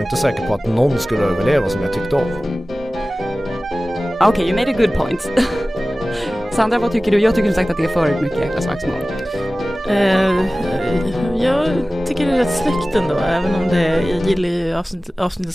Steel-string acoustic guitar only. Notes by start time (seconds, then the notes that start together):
0.13 F3 C4 D#4 G#4
0.38 F3 C4 D#4 G#4
0.65 C3 G3 A#3 D#4 G4
0.89 C3 G3 A#3 D#4 G4
1.16 F3 C4 D#4 G#4
1.40 F3 C4 D#4 G#4
1.65 D3 F3 B3 D4 G4
1.92 D3 F3 B3 D4 G4
2.18 D3 F3 B3 D4 G4
2.43 D3 F3 B3 D4 G4
2.68 C3 G3 A#3 D#4 G4
2.93 C3 G3 A#3 D#4 G4
3.19 C3 G3 A#3 D#4 G4
3.45 C3 G3 A#3 D#4 G4
3.71 F3 C4 D#4 G#4
3.95 F3 C4 D#4 G#4
4.21 F3 C4 D#4 G#4
4.47 F3 C4 D#4 G#4
4.73 C3 G3 A#3 D#4 G4
4.99 C3 G3 A#3 D#4 G4
5.24 C3 G3 A#3 D#4 G4
5.50 C3 G3 A#3 D#4 G4
5.76 C3 G3 A#3 D#4 G4
6.01 C3 G3 A#3 D#4 G4
6.26 C3 G3 A#3 D#4 G4
6.52 C3 G3 A#3 D#4 G4
6.79 F3 C4 D#4 G#4
7.03 F3 C4 D#4 G#4
7.29 F3 C4 D#4 G#4
7.54 F3 C4 D#4 G#4
7.79 F3 C4 D#4 G#4
8.05 F3 C4 D#4 G#4
8.31 F3 C4 D#4 G#4
8.56 F3 C4 D#4 G#4
8.83 C3 G3 A#3 D#4 G4
9.08 C3 G3 A#3 D#4 G4
9.34 C3 G3 A#3 D#4 G4
9.59 C3 G3 A#3 D#4 G4
9.86 C3 G3 A#3 D#4 G4
10.11 C3 G3 A#3 D#4 G4
10.38 C3 G3 A#3 D#4 G4
10.63 C3 G3 A#3 D#4 G4
10.88 D3 F3 B3 D4 G4
11.13 D3 F3 B3 D4 G4
11.40 D3 F3 B3 D4 G4
11.65 D3 F3 B3 D4 G4
11.91 F3 C4 D#4 G#4
12.16 F3 C4 D#4 G#4
12.42 F3 C4 D#4 G#4
12.67 F3 C4 D#4 G#4
12.93 C3 G3 A#3 D#4 G4
13.18 C3 G3 A#3 D#4 G4
13.44 F3 C4 D#4 G#4
13.69 F3 C4 D#4 G#4
13.95 D3 F3 B3 D4 G4
14.19 D3 F3 B3 D4 G4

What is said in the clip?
inte säker på att någon skulle överleva som jag tyckte om. Okej, you made a good point. Sandra, vad tycker du? Jag tycker som sagt att det är för mycket jäkla slagsmål. Eh, jag tycker det är rätt snyggt ändå, även om det, jag gillar ju avsnitt, avsnittet